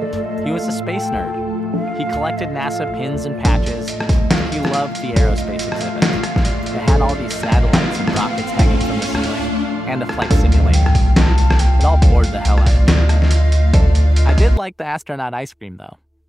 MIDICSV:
0, 0, Header, 1, 8, 480
1, 0, Start_track
1, 0, Tempo, 428571
1, 24, Time_signature, 4, 2, 24, 8
1, 16322, End_track
2, 0, Start_track
2, 0, Title_t, "Ney"
2, 0, Program_c, 0, 77
2, 23, Note_on_c, 0, 74, 96
2, 266, Note_on_c, 0, 75, 93
2, 282, Note_off_c, 0, 74, 0
2, 505, Note_on_c, 0, 77, 105
2, 522, Note_off_c, 0, 75, 0
2, 978, Note_off_c, 0, 77, 0
2, 984, Note_on_c, 0, 79, 105
2, 1608, Note_off_c, 0, 79, 0
2, 1943, Note_on_c, 0, 77, 110
2, 2664, Note_on_c, 0, 75, 94
2, 2681, Note_off_c, 0, 77, 0
2, 2903, Note_on_c, 0, 77, 102
2, 2920, Note_off_c, 0, 75, 0
2, 3378, Note_off_c, 0, 77, 0
2, 3385, Note_on_c, 0, 74, 94
2, 3831, Note_off_c, 0, 74, 0
2, 3866, Note_on_c, 0, 74, 103
2, 4346, Note_on_c, 0, 75, 103
2, 4363, Note_off_c, 0, 74, 0
2, 4824, Note_on_c, 0, 77, 109
2, 4841, Note_off_c, 0, 75, 0
2, 5777, Note_off_c, 0, 77, 0
2, 5783, Note_on_c, 0, 77, 111
2, 6023, Note_on_c, 0, 75, 101
2, 6040, Note_off_c, 0, 77, 0
2, 6505, Note_on_c, 0, 77, 111
2, 6522, Note_off_c, 0, 75, 0
2, 7222, Note_on_c, 0, 74, 96
2, 7238, Note_off_c, 0, 77, 0
2, 7695, Note_off_c, 0, 74, 0
2, 7702, Note_on_c, 0, 74, 103
2, 8149, Note_off_c, 0, 74, 0
2, 8183, Note_on_c, 0, 75, 99
2, 8664, Note_on_c, 0, 77, 104
2, 8681, Note_off_c, 0, 75, 0
2, 10584, Note_off_c, 0, 77, 0
2, 11546, Note_on_c, 0, 77, 111
2, 12025, Note_on_c, 0, 79, 113
2, 12042, Note_off_c, 0, 77, 0
2, 12501, Note_off_c, 0, 79, 0
2, 12507, Note_on_c, 0, 81, 114
2, 12987, Note_on_c, 0, 79, 109
2, 13004, Note_off_c, 0, 81, 0
2, 13467, Note_on_c, 0, 77, 114
2, 13483, Note_off_c, 0, 79, 0
2, 14185, Note_on_c, 0, 74, 102
2, 14202, Note_off_c, 0, 77, 0
2, 14665, Note_on_c, 0, 75, 109
2, 14682, Note_off_c, 0, 74, 0
2, 15386, Note_on_c, 0, 74, 108
2, 15403, Note_off_c, 0, 75, 0
2, 15858, Note_off_c, 0, 74, 0
2, 15865, Note_on_c, 0, 75, 105
2, 16322, Note_off_c, 0, 75, 0
2, 16322, End_track
3, 0, Start_track
3, 0, Title_t, "Ambient pad"
3, 0, Program_c, 1, 92
3, 0, Note_on_c, 1, 57, 79
3, 0, Note_on_c, 1, 65, 74
3, 0, Note_on_c, 1, 69, 90
3, 3816, Note_off_c, 1, 65, 0
3, 3817, Note_off_c, 1, 57, 0
3, 3846, Note_off_c, 1, 69, 0
3, 3864, Note_on_c, 1, 57, 83
3, 3864, Note_on_c, 1, 65, 76
3, 3864, Note_on_c, 1, 77, 89
3, 11499, Note_off_c, 1, 57, 0
3, 11499, Note_off_c, 1, 65, 0
3, 11499, Note_off_c, 1, 77, 0
3, 11543, Note_on_c, 1, 57, 84
3, 11544, Note_on_c, 1, 65, 79
3, 11545, Note_on_c, 1, 77, 94
3, 16322, Note_off_c, 1, 57, 0
3, 16322, Note_off_c, 1, 65, 0
3, 16322, Note_off_c, 1, 77, 0
3, 16322, End_track
4, 0, Start_track
4, 0, Title_t, "Synth stab"
4, 0, Program_c, 2, 62
4, 24, Note_on_c, 2, 53, 85
4, 24, Note_on_c, 2, 62, 77
4, 24, Note_on_c, 2, 69, 91
4, 172, Note_off_c, 2, 53, 0
4, 172, Note_off_c, 2, 62, 0
4, 172, Note_off_c, 2, 69, 0
4, 1942, Note_on_c, 2, 62, 68
4, 1943, Note_on_c, 2, 53, 76
4, 1943, Note_on_c, 2, 69, 84
4, 2037, Note_off_c, 2, 62, 0
4, 2037, Note_off_c, 2, 69, 0
4, 2038, Note_off_c, 2, 53, 0
4, 3865, Note_on_c, 2, 53, 88
4, 3865, Note_on_c, 2, 62, 77
4, 3866, Note_on_c, 2, 69, 94
4, 4012, Note_off_c, 2, 53, 0
4, 4013, Note_off_c, 2, 62, 0
4, 4013, Note_off_c, 2, 69, 0
4, 5785, Note_on_c, 2, 53, 78
4, 5785, Note_on_c, 2, 62, 69
4, 5785, Note_on_c, 2, 69, 85
4, 5879, Note_off_c, 2, 53, 0
4, 5879, Note_off_c, 2, 62, 0
4, 5879, Note_off_c, 2, 69, 0
4, 7704, Note_on_c, 2, 53, 87
4, 7704, Note_on_c, 2, 69, 96
4, 7705, Note_on_c, 2, 62, 78
4, 7852, Note_off_c, 2, 53, 0
4, 7852, Note_off_c, 2, 62, 0
4, 7852, Note_off_c, 2, 69, 0
4, 9625, Note_on_c, 2, 53, 76
4, 9625, Note_on_c, 2, 62, 71
4, 9625, Note_on_c, 2, 69, 88
4, 9719, Note_off_c, 2, 53, 0
4, 9719, Note_off_c, 2, 62, 0
4, 9719, Note_off_c, 2, 69, 0
4, 11544, Note_on_c, 2, 53, 90
4, 11544, Note_on_c, 2, 62, 84
4, 11544, Note_on_c, 2, 69, 98
4, 11692, Note_off_c, 2, 53, 0
4, 11692, Note_off_c, 2, 62, 0
4, 11692, Note_off_c, 2, 69, 0
4, 13465, Note_on_c, 2, 62, 73
4, 13465, Note_on_c, 2, 69, 86
4, 13466, Note_on_c, 2, 53, 80
4, 13559, Note_off_c, 2, 53, 0
4, 13559, Note_off_c, 2, 62, 0
4, 13559, Note_off_c, 2, 69, 0
4, 15385, Note_on_c, 2, 53, 88
4, 15385, Note_on_c, 2, 62, 82
4, 15385, Note_on_c, 2, 69, 101
4, 15532, Note_off_c, 2, 53, 0
4, 15533, Note_off_c, 2, 62, 0
4, 15533, Note_off_c, 2, 69, 0
4, 16322, End_track
5, 0, Start_track
5, 0, Title_t, "Sub bass"
5, 0, Program_c, 3, 38
5, 11542, Note_on_c, 3, 38, 99
5, 12247, Note_off_c, 3, 38, 0
5, 12263, Note_on_c, 3, 36, 99
5, 13207, Note_off_c, 3, 36, 0
5, 13223, Note_on_c, 3, 38, 96
5, 13688, Note_off_c, 3, 38, 0
5, 13942, Note_on_c, 3, 36, 99
5, 14407, Note_off_c, 3, 36, 0
5, 14421, Note_on_c, 3, 38, 96
5, 15366, Note_off_c, 3, 38, 0
5, 15383, Note_on_c, 3, 38, 98
5, 16087, Note_off_c, 3, 38, 0
5, 16102, Note_on_c, 3, 36, 102
5, 16322, Note_off_c, 3, 36, 0
5, 16322, End_track
6, 0, Start_track
6, 0, Title_t, "Impact"
6, 0, Program_c, 4, 103
6, 11542, Note_on_c, 4, 60, 78
6, 13463, Note_off_c, 4, 60, 0
6, 16322, End_track
7, 0, Start_track
7, 0, Title_t, "Riser"
7, 0, Program_c, 5, 103
7, 3862, Note_on_c, 5, 60, 78
7, 10582, Note_off_c, 5, 60, 0
7, 16322, End_track
8, 0, Start_track
8, 0, Title_t, "Drums"
8, 3863, Note_on_c, 9, 36, 109
8, 3863, Note_on_c, 9, 42, 75
8, 3975, Note_off_c, 9, 36, 0
8, 3975, Note_off_c, 9, 42, 0
8, 4103, Note_on_c, 9, 42, 52
8, 4215, Note_off_c, 9, 42, 0
8, 4343, Note_on_c, 9, 42, 80
8, 4455, Note_off_c, 9, 42, 0
8, 4485, Note_on_c, 9, 37, 59
8, 4582, Note_on_c, 9, 42, 53
8, 4583, Note_on_c, 9, 36, 98
8, 4597, Note_off_c, 9, 37, 0
8, 4694, Note_off_c, 9, 42, 0
8, 4695, Note_off_c, 9, 36, 0
8, 4822, Note_on_c, 9, 38, 117
8, 4822, Note_on_c, 9, 42, 79
8, 4934, Note_off_c, 9, 38, 0
8, 4934, Note_off_c, 9, 42, 0
8, 5063, Note_on_c, 9, 42, 51
8, 5175, Note_off_c, 9, 42, 0
8, 5205, Note_on_c, 9, 37, 74
8, 5205, Note_on_c, 9, 38, 34
8, 5303, Note_on_c, 9, 42, 84
8, 5317, Note_off_c, 9, 37, 0
8, 5317, Note_off_c, 9, 38, 0
8, 5415, Note_off_c, 9, 42, 0
8, 5544, Note_on_c, 9, 42, 54
8, 5656, Note_off_c, 9, 42, 0
8, 5783, Note_on_c, 9, 36, 117
8, 5784, Note_on_c, 9, 42, 80
8, 5895, Note_off_c, 9, 36, 0
8, 5896, Note_off_c, 9, 42, 0
8, 6023, Note_on_c, 9, 42, 53
8, 6135, Note_off_c, 9, 42, 0
8, 6263, Note_on_c, 9, 42, 81
8, 6375, Note_off_c, 9, 42, 0
8, 6406, Note_on_c, 9, 37, 56
8, 6503, Note_on_c, 9, 42, 54
8, 6518, Note_off_c, 9, 37, 0
8, 6615, Note_off_c, 9, 42, 0
8, 6743, Note_on_c, 9, 38, 117
8, 6743, Note_on_c, 9, 42, 81
8, 6855, Note_off_c, 9, 38, 0
8, 6855, Note_off_c, 9, 42, 0
8, 6983, Note_on_c, 9, 37, 58
8, 6983, Note_on_c, 9, 42, 56
8, 7095, Note_off_c, 9, 37, 0
8, 7095, Note_off_c, 9, 42, 0
8, 7124, Note_on_c, 9, 36, 63
8, 7124, Note_on_c, 9, 38, 37
8, 7222, Note_on_c, 9, 42, 85
8, 7236, Note_off_c, 9, 36, 0
8, 7236, Note_off_c, 9, 38, 0
8, 7334, Note_off_c, 9, 42, 0
8, 7462, Note_on_c, 9, 42, 55
8, 7574, Note_off_c, 9, 42, 0
8, 7702, Note_on_c, 9, 36, 123
8, 7702, Note_on_c, 9, 42, 77
8, 7814, Note_off_c, 9, 36, 0
8, 7814, Note_off_c, 9, 42, 0
8, 7942, Note_on_c, 9, 42, 52
8, 8054, Note_off_c, 9, 42, 0
8, 8182, Note_on_c, 9, 42, 82
8, 8294, Note_off_c, 9, 42, 0
8, 8325, Note_on_c, 9, 37, 59
8, 8422, Note_on_c, 9, 42, 52
8, 8423, Note_on_c, 9, 36, 104
8, 8437, Note_off_c, 9, 37, 0
8, 8534, Note_off_c, 9, 42, 0
8, 8535, Note_off_c, 9, 36, 0
8, 8662, Note_on_c, 9, 38, 127
8, 8662, Note_on_c, 9, 42, 82
8, 8774, Note_off_c, 9, 38, 0
8, 8774, Note_off_c, 9, 42, 0
8, 8903, Note_on_c, 9, 42, 53
8, 9015, Note_off_c, 9, 42, 0
8, 9044, Note_on_c, 9, 37, 71
8, 9044, Note_on_c, 9, 38, 36
8, 9142, Note_on_c, 9, 42, 84
8, 9156, Note_off_c, 9, 37, 0
8, 9156, Note_off_c, 9, 38, 0
8, 9254, Note_off_c, 9, 42, 0
8, 9383, Note_on_c, 9, 42, 54
8, 9495, Note_off_c, 9, 42, 0
8, 9622, Note_on_c, 9, 42, 76
8, 9623, Note_on_c, 9, 36, 122
8, 9734, Note_off_c, 9, 42, 0
8, 9735, Note_off_c, 9, 36, 0
8, 9862, Note_on_c, 9, 42, 51
8, 9974, Note_off_c, 9, 42, 0
8, 10103, Note_on_c, 9, 42, 82
8, 10215, Note_off_c, 9, 42, 0
8, 10246, Note_on_c, 9, 37, 59
8, 10343, Note_on_c, 9, 42, 51
8, 10358, Note_off_c, 9, 37, 0
8, 10455, Note_off_c, 9, 42, 0
8, 11304, Note_on_c, 9, 37, 63
8, 11416, Note_off_c, 9, 37, 0
8, 11446, Note_on_c, 9, 37, 76
8, 11543, Note_on_c, 9, 36, 118
8, 11543, Note_on_c, 9, 42, 82
8, 11558, Note_off_c, 9, 37, 0
8, 11655, Note_off_c, 9, 36, 0
8, 11655, Note_off_c, 9, 42, 0
8, 11783, Note_on_c, 9, 42, 54
8, 11895, Note_off_c, 9, 42, 0
8, 12023, Note_on_c, 9, 42, 84
8, 12135, Note_off_c, 9, 42, 0
8, 12166, Note_on_c, 9, 37, 62
8, 12263, Note_on_c, 9, 36, 62
8, 12263, Note_on_c, 9, 46, 94
8, 12278, Note_off_c, 9, 37, 0
8, 12375, Note_off_c, 9, 36, 0
8, 12375, Note_off_c, 9, 46, 0
8, 12503, Note_on_c, 9, 38, 122
8, 12503, Note_on_c, 9, 42, 84
8, 12615, Note_off_c, 9, 38, 0
8, 12615, Note_off_c, 9, 42, 0
8, 12743, Note_on_c, 9, 42, 56
8, 12855, Note_off_c, 9, 42, 0
8, 12885, Note_on_c, 9, 37, 76
8, 12885, Note_on_c, 9, 38, 36
8, 12983, Note_on_c, 9, 42, 86
8, 12997, Note_off_c, 9, 37, 0
8, 12997, Note_off_c, 9, 38, 0
8, 13095, Note_off_c, 9, 42, 0
8, 13224, Note_on_c, 9, 42, 57
8, 13336, Note_off_c, 9, 42, 0
8, 13463, Note_on_c, 9, 36, 122
8, 13464, Note_on_c, 9, 42, 85
8, 13575, Note_off_c, 9, 36, 0
8, 13576, Note_off_c, 9, 42, 0
8, 13705, Note_on_c, 9, 42, 53
8, 13817, Note_off_c, 9, 42, 0
8, 13944, Note_on_c, 9, 42, 82
8, 14056, Note_off_c, 9, 42, 0
8, 14085, Note_on_c, 9, 37, 60
8, 14183, Note_on_c, 9, 36, 62
8, 14184, Note_on_c, 9, 46, 94
8, 14197, Note_off_c, 9, 37, 0
8, 14295, Note_off_c, 9, 36, 0
8, 14296, Note_off_c, 9, 46, 0
8, 14424, Note_on_c, 9, 38, 127
8, 14424, Note_on_c, 9, 42, 84
8, 14536, Note_off_c, 9, 38, 0
8, 14536, Note_off_c, 9, 42, 0
8, 14664, Note_on_c, 9, 37, 60
8, 14664, Note_on_c, 9, 42, 57
8, 14776, Note_off_c, 9, 37, 0
8, 14776, Note_off_c, 9, 42, 0
8, 14807, Note_on_c, 9, 38, 37
8, 14903, Note_on_c, 9, 42, 87
8, 14919, Note_off_c, 9, 38, 0
8, 15015, Note_off_c, 9, 42, 0
8, 15144, Note_on_c, 9, 42, 56
8, 15256, Note_off_c, 9, 42, 0
8, 15383, Note_on_c, 9, 36, 127
8, 15384, Note_on_c, 9, 42, 79
8, 15495, Note_off_c, 9, 36, 0
8, 15496, Note_off_c, 9, 42, 0
8, 15624, Note_on_c, 9, 42, 53
8, 15736, Note_off_c, 9, 42, 0
8, 15863, Note_on_c, 9, 42, 83
8, 15975, Note_off_c, 9, 42, 0
8, 16006, Note_on_c, 9, 37, 60
8, 16102, Note_on_c, 9, 36, 66
8, 16103, Note_on_c, 9, 46, 90
8, 16118, Note_off_c, 9, 37, 0
8, 16214, Note_off_c, 9, 36, 0
8, 16215, Note_off_c, 9, 46, 0
8, 16322, End_track
0, 0, End_of_file